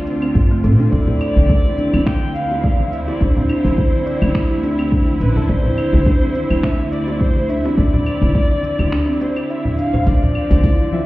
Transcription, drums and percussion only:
0.07 cabasa
0.22 cabasa, claves
0.35 kick, cabasa
0.64 cabasa
0.79 cabasa
0.92 kick, cabasa
1.07 high bongo, low conga
1.21 cabasa, claves
1.36 high bongo, high conga, cabasa
1.49 kick, cabasa
1.78 high conga, cabasa
1.93 high bongo, high conga, cabasa, claves
2.07 finger snap, kick, cabasa
2.35 cabasa
2.51 high bongo, cabasa
2.64 kick, cabasa
2.80 high conga
2.93 cabasa
3.08 high bongo, cabasa
3.21 kick, cabasa
3.37 high bongo, low conga
3.49 cabasa, claves
3.64 high bongo, high conga, cabasa
3.78 kick, cabasa
4.06 cabasa
4.22 high conga, cabasa, claves
4.35 finger snap, kick, cabasa
4.63 high bongo, cabasa
4.79 cabasa, claves
4.92 kick, cabasa
5.21 cabasa
5.36 low conga, cabasa
5.49 kick, cabasa
5.65 high bongo, low conga
5.78 cabasa, claves
5.93 high bongo, high conga, cabasa
6.06 kick, cabasa
6.35 high conga, cabasa
6.50 high bongo, high conga, cabasa, claves
6.63 finger snap, kick, cabasa
6.92 cabasa
7.08 high bongo, cabasa
7.21 kick, cabasa
7.36 high conga
7.49 cabasa
7.65 high bongo, cabasa
7.78 kick, cabasa
7.93 high bongo, low conga
8.06 cabasa, claves
8.21 high bongo, high conga, cabasa
8.35 kick, cabasa
8.63 high conga, cabasa
8.79 high bongo, high conga, cabasa, claves
8.92 finger snap, cabasa
9.21 high bongo, cabasa
9.36 cabasa, claves
9.50 cabasa
9.65 low conga
9.78 cabasa
9.94 low conga, cabasa
10.07 kick, open hi-hat, cabasa
10.22 high bongo, low conga, cabasa
10.35 claves
10.50 open hi-hat, high bongo, high conga, cabasa
10.64 kick, open hi-hat, cabasa
10.79 cabasa
10.92 high conga

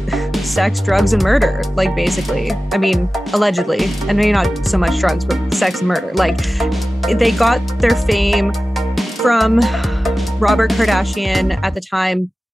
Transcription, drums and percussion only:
0.13 low woodblock
0.34 snare, closed hi-hat
0.46 closed hi-hat
0.48 closed hi-hat
0.52 closed hi-hat
0.56 closed hi-hat
0.77 closed hi-hat
0.89 kick
0.99 kick, closed hi-hat
1.11 closed hi-hat
1.20 kick, closed hi-hat
1.42 closed hi-hat, low woodblock
1.63 closed hi-hat
2.07 snare, closed hi-hat
2.18 closed hi-hat
2.21 closed hi-hat
2.25 closed hi-hat
2.28 closed hi-hat
2.50 closed hi-hat, low woodblock
2.71 closed hi-hat
2.83 low woodblock
2.93 kick, closed hi-hat
3.15 closed hi-hat, low woodblock
3.26 snare
3.36 closed hi-hat
3.58 low woodblock
3.79 snare, closed hi-hat
3.91 closed hi-hat
3.94 closed hi-hat
3.98 closed hi-hat
4.01 closed hi-hat
4.23 closed hi-hat
4.35 kick
4.44 kick, closed hi-hat
4.56 closed hi-hat
4.66 kick, closed hi-hat
4.87 closed hi-hat, low woodblock
5.09 closed hi-hat
5.31 open hi-hat
5.52 snare, closed hi-hat
5.64 closed hi-hat
5.67 closed hi-hat
5.71 closed hi-hat
5.74 closed hi-hat
5.95 closed hi-hat, low woodblock
6.17 open hi-hat
6.29 low woodblock
6.38 kick, closed hi-hat
6.60 closed hi-hat, low woodblock
6.72 snare
6.82 closed hi-hat
7.03 open hi-hat, low woodblock
7.25 snare, closed hi-hat
7.37 closed hi-hat
7.39 closed hi-hat
7.43 closed hi-hat
7.47 closed hi-hat
7.68 closed hi-hat
7.80 kick
7.90 kick, open hi-hat
8.02 closed hi-hat
8.11 kick, closed hi-hat
8.33 closed hi-hat, low woodblock
8.54 closed hi-hat
8.76 open hi-hat
8.98 snare, closed hi-hat
9.09 closed hi-hat
9.12 closed hi-hat
9.16 closed hi-hat
9.19 closed hi-hat
9.41 closed hi-hat, low woodblock
9.62 open hi-hat
9.74 low woodblock
9.84 kick, closed hi-hat
10.05 closed hi-hat, low woodblock
10.17 snare
10.27 closed hi-hat
10.48 open hi-hat, low woodblock
10.70 snare, closed hi-hat, low woodblock
10.82 closed hi-hat
10.84 closed hi-hat
10.88 closed hi-hat
10.91 closed hi-hat
11.13 closed hi-hat
11.25 kick
11.35 kick, open hi-hat

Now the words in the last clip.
sex, drugs, and murder. Like, basically, I mean, allegedly, and maybe not so much drugs, but sex and murder. Like, they got their fame from Robert Kardashian at the time,